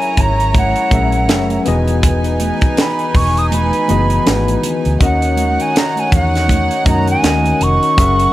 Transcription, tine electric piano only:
0.00 0.90 F#3 medium
0.00 0.91 C#4 medium
0.00 0.92 G#4 medium
0.00 0.93 A#4 medium
0.00 0.94 E5 medium
0.90 1.16 F#3 medium
0.90 1.17 C#4 medium
0.90 1.17 G#4 medium
0.90 1.17 A#4 medium
0.90 1.18 E5 medium
1.28 1.65 F#3 medium
1.28 1.66 C#4 medium
1.28 1.66 G#4 medium
1.28 1.67 A#4 medium
1.28 1.67 E5 medium
1.65 2.86 E3 medium
1.65 2.86 B3 medium
1.65 2.87 F#4 medium
1.65 2.87 G#4 medium
1.65 2.87 D#5 medium
3.88 4.14 E3 medium
3.88 4.14 B3 medium
3.88 4.15 F#4 medium
3.88 4.15 G#4 medium
3.88 4.15 D#5 medium
4.26 4.73 E3 medium
4.26 4.74 B3 medium
4.26 4.74 F#4 medium
4.26 4.74 G#4 medium
4.26 4.75 B4 medium
5.00 5.95 D#3 medium
5.00 5.95 C#4 medium
5.00 5.96 F#4 medium
5.00 5.96 A#4 medium
5.00 5.96 D#5 medium
6.86 7.11 D#3 medium
6.86 7.12 C#4 medium
6.86 7.12 F#4 medium
6.86 7.12 A#4 medium
6.86 7.13 D#5 medium
7.23 7.71 D#3 medium
7.23 7.71 C#4 medium
7.23 7.71 F#4 medium
7.23 7.72 A#4 medium
7.23 7.72 D#5 medium
7.97 8.23 F#3 medium
7.97 8.23 C#4 medium
7.97 8.23 G#4 medium
7.97 8.24 A#4 medium
7.97 8.24 E5 medium

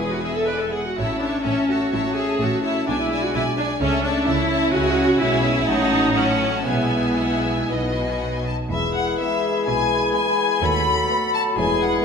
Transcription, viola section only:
0.00 0.11 G#4 medium
0.11 0.23 F#4 medium
0.23 0.35 G#4 medium
0.36 0.48 A4 medium
0.47 0.60 B4 medium
0.61 0.73 A4 soft
0.72 0.85 G#4 soft
0.86 0.98 F#4 soft
0.97 1.22 E4 medium
1.22 1.46 D4 medium
1.45 1.68 C#4 soft
1.69 1.93 F#4 medium
1.94 2.05 E4 medium
2.06 2.17 F#4 medium
2.17 2.40 G#4 medium
2.41 2.64 F#4 medium
2.65 2.88 E4 medium
2.88 2.99 D4 medium
3.00 3.23 E4 medium
3.24 3.35 F#4 medium
3.35 3.43 E4 medium
3.58 3.66 D4 medium
3.81 4.03 C#4 medium
4.04 4.27 D4 medium
4.26 4.73 E4 medium
4.72 5.19 F#4 medium
5.19 5.66 E4 medium
5.67 6.15 D#4 medium
6.16 6.66 C#4 medium
6.66 8.17 B3 medium
9.18 9.54 G#3 soft
9.18 9.54 B3 soft
10.13 10.50 G#3 soft
10.13 10.50 B3 soft
11.08 11.45 A3 soft
11.08 11.45 B3 soft

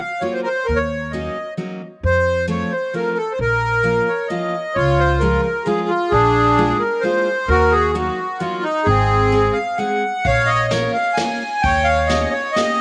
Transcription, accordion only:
0.00 0.23 F5 medium
0.21 0.33 C#5 medium
0.33 0.41 C5 medium
0.43 0.49 A#4 medium
0.43 0.67 C5 medium
0.66 0.78 A#4 medium
0.76 1.12 C#5 medium
1.11 1.54 D#5 medium
2.05 2.46 C5 loud
2.50 2.73 C#5 medium
2.72 2.94 C5 medium
2.95 3.18 A#4 medium
3.17 3.33 A4 medium
3.32 3.39 C5 medium
3.41 4.27 A#4 loud
4.08 4.29 C#5 medium
4.28 4.76 D#5 medium
4.75 5.41 F4 medium
4.75 5.00 C#5 medium
5.00 5.23 C5 medium
5.19 5.68 A#4 medium
5.65 5.90 G#4 medium
5.88 6.13 F4 medium
6.11 6.77 D4 medium
6.11 6.83 G#4 loud
6.79 7.03 A#4 medium
7.01 7.49 C5 medium
7.48 7.91 F#4 medium
7.48 7.73 A#4 loud
7.71 7.95 G#4 loud
7.93 8.41 F#4 medium
8.39 8.64 F4 medium
8.63 8.87 D#4 loud
8.85 9.54 C4 medium
8.85 9.58 G#4 loud
9.53 9.78 F5 medium
9.78 10.27 F#5 medium
10.25 10.67 C#5 medium
10.25 10.50 F5 loud
10.46 10.72 D#5 loud
10.68 10.92 C#5 medium
10.93 11.18 F5 medium
11.14 11.64 G#5 medium
11.62 12.29 C#5 medium
11.62 11.88 G5 loud
11.84 12.10 F5 loud
12.07 12.33 D#5 medium
12.30 12.56 C#5 medium
12.53 12.80 D#5 medium

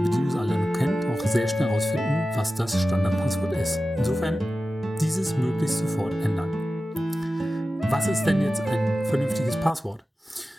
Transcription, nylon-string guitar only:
0.00 0.35 F3 soft
0.12 0.72 A3 soft
0.48 1.08 F3 soft
0.87 1.24 D4 soft
1.24 2.69 A2 medium
1.61 2.20 A3 soft
1.97 2.57 A4 soft
2.35 2.73 E4 soft
2.72 3.51 F#2 soft
3.11 3.49 A3 soft
3.11 3.49 D4 soft
3.54 4.37 E2 soft
3.97 4.36 G#3 soft
3.97 4.36 D4 soft
4.40 6.07 A2 soft
4.83 5.51 A3 soft
5.26 5.94 E3 soft
5.69 6.36 C#4 soft
6.11 6.78 E3 soft
6.53 7.21 A3 soft
6.96 7.65 E3 soft
7.40 7.83 C#4 soft
7.83 9.46 A2 medium
8.05 8.38 A3 medium
8.25 8.46 G3 soft
8.46 8.80 A3 soft
8.67 9.00 A4 soft
8.87 9.20 A3 soft
9.09 9.42 E4 soft
9.30 9.63 A3 soft
9.51 9.70 E3 soft

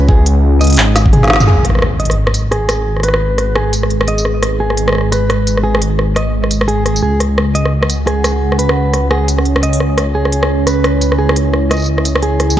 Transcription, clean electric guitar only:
0.09 0.26 G#4 loud
0.61 0.78 D#5 medium
1.13 1.30 G#4 medium
1.48 1.64 G#4 medium
2.00 2.16 D#5 medium
2.51 3.02 G#4 medium
3.04 3.54 B4 medium
3.56 3.73 G#4 medium
4.08 4.25 D#5 medium
4.60 5.11 G#4 medium
5.12 5.63 B4 medium
5.64 5.80 G#4 medium
6.16 6.33 D#5 medium
6.68 6.84 G#4 loud
6.85 7.01 G#4 medium
7.03 7.19 G#4 medium
7.55 7.71 D#5 medium
8.07 8.57 G#4 medium
8.59 9.09 B4 medium
9.11 9.27 G#4 loud
9.63 9.80 D#5 medium
10.15 10.66 G#4 medium
10.67 11.17 B4 medium
11.19 11.35 G#4 loud
11.71 11.88 D#5 medium
12.23 12.56 G#4 medium

